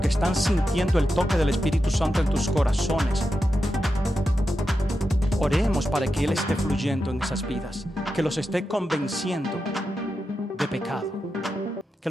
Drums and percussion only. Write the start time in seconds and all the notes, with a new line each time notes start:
0.04 kick, closed hi-hat
0.15 closed hi-hat
0.25 snare, closed hi-hat, open hi-hat
0.36 closed hi-hat, mid tom
0.45 kick, snare, clap, closed hi-hat
0.57 closed hi-hat
0.67 closed hi-hat, open hi-hat
0.78 closed hi-hat
0.88 kick, closed hi-hat
0.99 closed hi-hat
1.09 closed hi-hat, open hi-hat
1.20 closed hi-hat
1.30 kick, snare, clap, closed hi-hat
1.42 closed hi-hat
1.51 closed hi-hat, open hi-hat
1.63 closed hi-hat
1.72 kick, closed hi-hat
1.84 snare, closed hi-hat
1.93 kick, closed hi-hat, open hi-hat
2.05 closed hi-hat, mid tom
2.15 kick, snare, clap, closed hi-hat
2.26 closed hi-hat
2.35 closed hi-hat, open hi-hat
2.47 closed hi-hat
2.57 kick, closed hi-hat
2.68 closed hi-hat
2.78 closed hi-hat, open hi-hat
2.90 closed hi-hat
2.99 kick, snare, clap, closed hi-hat
3.11 closed hi-hat
3.20 closed hi-hat, open hi-hat
3.32 closed hi-hat
3.42 kick, closed hi-hat
3.53 closed hi-hat
3.63 snare, closed hi-hat, open hi-hat
3.74 closed hi-hat, mid tom
3.84 kick, snare, clap, closed hi-hat
3.95 closed hi-hat
4.05 closed hi-hat, open hi-hat
4.16 closed hi-hat
4.26 kick, closed hi-hat
4.37 closed hi-hat
4.47 closed hi-hat, open hi-hat
4.58 closed hi-hat
4.68 kick, snare, clap, closed hi-hat
4.80 closed hi-hat
4.89 closed hi-hat, open hi-hat
5.01 closed hi-hat
5.10 kick, closed hi-hat
5.22 snare, closed hi-hat
5.31 kick, closed hi-hat, open hi-hat
5.43 closed hi-hat, mid tom
5.53 kick, snare, clap, closed hi-hat
5.64 closed hi-hat
5.73 closed hi-hat, open hi-hat
5.85 closed hi-hat
5.95 snare, closed hi-hat
6.06 closed hi-hat
6.16 open hi-hat
6.28 closed hi-hat, mid tom
6.37 snare, clap, closed hi-hat
6.49 closed hi-hat, mid tom
6.59 closed hi-hat, open hi-hat
6.70 closed hi-hat
7.22 clap
8.06 clap
8.91 clap
9.75 clap
10.60 clap
11.44 clap